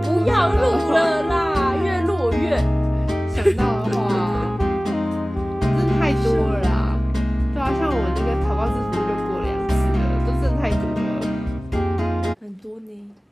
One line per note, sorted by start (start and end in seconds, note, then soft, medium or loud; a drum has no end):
0.00 0.49 G#2 medium
0.00 0.50 G#3 medium
0.00 0.28 F4 medium
0.00 cross-stick medium
0.00 closed hi-hat soft
0.27 1.00 C4 medium
0.27 1.32 G#4 loud
0.27 1.00 A#4 medium
0.27 kick medium
0.27 closed hi-hat soft
0.53 1.51 D#2 medium
0.53 1.52 D#3 medium
0.53 kick medium
0.53 closed hi-hat soft
0.79 cross-stick medium
0.79 closed hi-hat soft
1.03 1.37 C4 medium
1.03 1.37 G4 medium
1.03 1.37 A#4 medium
1.03 closed hi-hat soft
1.29 1.83 G4 medium
1.29 kick medium
1.29 closed hi-hat soft
1.55 2.53 F2 loud
1.55 2.55 F3 medium
1.55 2.06 A#3 medium
1.55 2.06 D#4 medium
1.55 2.07 G#4 medium
1.55 kick medium
1.55 cross-stick medium
1.55 closed hi-hat soft
1.80 2.35 F4 medium
1.80 closed hi-hat soft
2.05 closed hi-hat soft
2.31 3.04 A#3 medium
2.31 3.04 D#4 medium
2.31 3.34 D#4 medium
2.31 3.04 G#4 medium
2.31 kick soft
2.31 closed hi-hat soft
2.56 3.04 C2 medium
2.56 3.05 C3 medium
2.56 kick medium
2.56 cross-stick medium
2.56 closed hi-hat soft
2.83 closed hi-hat soft
3.08 3.55 F2 medium
3.08 3.41 A3 medium
3.08 3.41 D#4 medium
3.08 3.41 G4 medium
3.08 cross-stick medium
3.08 closed hi-hat soft
3.33 kick medium
3.33 closed hi-hat soft
3.58 4.56 A#1 loud
3.58 4.58 A#2 medium
3.58 3.73 G#3 medium
3.58 3.74 C4 medium
3.58 3.74 D#4 medium
3.58 3.83 G4 loud
3.58 kick medium
3.58 closed hi-hat soft
3.84 4.05 G#3 medium
3.84 4.06 C4 medium
3.84 4.06 D#4 medium
3.84 closed hi-hat soft
3.91 4.28 G4 medium
4.09 4.56 G#3 medium
4.09 4.56 C4 medium
4.09 4.56 D#4 medium
4.09 cross-stick medium
4.09 closed hi-hat soft
4.26 4.58 G#4 medium
4.34 kick medium
4.34 closed hi-hat soft
4.59 5.58 F2 medium
4.59 5.59 F3 medium
4.59 4.75 G#3 medium
4.59 4.75 C4 medium
4.59 4.76 D#4 medium
4.59 4.94 G4 loud
4.59 kick medium
4.59 closed hi-hat soft
4.85 5.58 G#3 medium
4.85 5.58 C4 medium
4.85 5.58 D#4 medium
4.85 cross-stick medium
4.85 closed hi-hat soft
4.93 5.28 D#4 medium
5.11 closed hi-hat soft
5.36 7.10 G4 loud
5.36 kick medium
5.36 closed hi-hat soft
5.61 6.59 C2 loud
5.61 6.61 C3 medium
5.61 5.83 G#3 medium
5.61 5.83 A#3 medium
5.61 5.83 D#4 medium
5.61 kick medium
5.61 cross-stick medium
5.61 closed hi-hat soft
5.87 6.60 G#3 medium
5.87 6.60 A#3 medium
5.87 6.60 D#4 medium
5.87 closed hi-hat soft
6.13 closed hi-hat soft
6.38 kick medium
6.38 closed hi-hat soft
6.63 7.61 C2 medium
6.63 7.63 C3 medium
6.63 7.10 G#3 medium
6.63 7.11 A#3 medium
6.63 7.11 D#4 medium
6.63 kick medium
6.63 cross-stick medium
6.63 closed hi-hat soft
6.89 closed hi-hat soft
7.14 7.63 G#3 soft
7.14 7.63 A#3 medium
7.14 7.64 D#4 medium
7.14 cross-stick medium
7.14 closed hi-hat soft
7.40 kick medium
7.40 closed hi-hat soft
7.65 8.63 C#2 loud
7.65 8.65 C#3 medium
7.65 7.87 F3 medium
7.65 7.87 C4 medium
7.65 7.87 D#4 medium
7.65 7.95 G4 medium
7.65 kick medium
7.65 closed hi-hat soft
7.90 8.12 F3 medium
7.90 8.12 C4 medium
7.90 8.13 D#4 medium
7.90 8.21 F4 medium
7.90 closed hi-hat soft
8.15 8.89 F3 medium
8.15 8.89 C4 medium
8.15 8.89 D#4 medium
8.15 8.46 G4 medium
8.15 cross-stick soft
8.15 closed hi-hat soft
8.41 8.94 G#4 medium
8.41 kick soft
8.41 closed hi-hat soft
8.66 9.65 G#1 medium
8.66 9.66 G#2 medium
8.66 kick medium
8.66 closed hi-hat soft
8.92 9.65 F3 medium
8.92 9.65 C4 medium
8.92 9.65 D#4 medium
8.92 cross-stick medium
8.92 closed hi-hat soft
8.96 9.47 G#4 loud
9.18 closed hi-hat soft
9.43 9.99 G4 medium
9.43 kick medium
9.43 closed hi-hat soft
9.69 10.67 C2 loud
9.69 10.68 C3 medium
9.69 9.90 G3 medium
9.69 9.90 A#3 medium
9.69 9.90 D#4 medium
9.69 kick medium
9.69 cross-stick medium
9.69 closed hi-hat soft
9.94 10.66 G3 medium
9.94 10.66 A#3 medium
9.94 10.67 D#4 medium
9.94 10.50 F4 medium
9.94 closed hi-hat soft
10.20 closed hi-hat soft
10.45 kick medium
10.45 closed hi-hat soft
10.49 11.49 D#4 medium
10.70 11.68 D#2 medium
10.70 11.69 C3 medium
10.70 10.92 G3 medium
10.70 10.92 A#3 medium
10.70 10.92 D#4 medium
10.70 kick medium
10.70 cross-stick medium
10.70 closed hi-hat soft
10.96 11.17 G3 medium
10.96 11.18 A#3 medium
10.96 11.18 D#4 medium
10.96 closed hi-hat soft
11.21 11.56 G3 medium
11.21 11.56 A#3 medium
11.21 11.56 D#4 medium
11.21 cross-stick medium
11.21 closed hi-hat soft
11.47 kick medium
11.47 closed hi-hat soft
11.72 12.35 F2 loud
11.72 12.35 F3 medium
11.72 11.94 A#3 medium
11.72 11.94 D#4 medium
11.72 12.00 G4 loud
11.72 11.94 G#4 medium
11.72 kick medium
11.72 closed hi-hat soft
11.98 12.19 A#3 medium
11.98 12.20 D#4 medium
11.98 12.35 F4 loud
11.98 12.20 G#4 medium
11.98 closed hi-hat soft
12.23 12.35 A#3 medium
12.23 12.35 D#4 medium
12.23 12.35 G#4 medium
12.23 cross-stick medium
12.23 closed hi-hat soft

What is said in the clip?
不要录了啦，越录我越想到的话，真的太多了啦。对啊，像我们那个祷告之服就过两次了，都真的太多了。很多呢，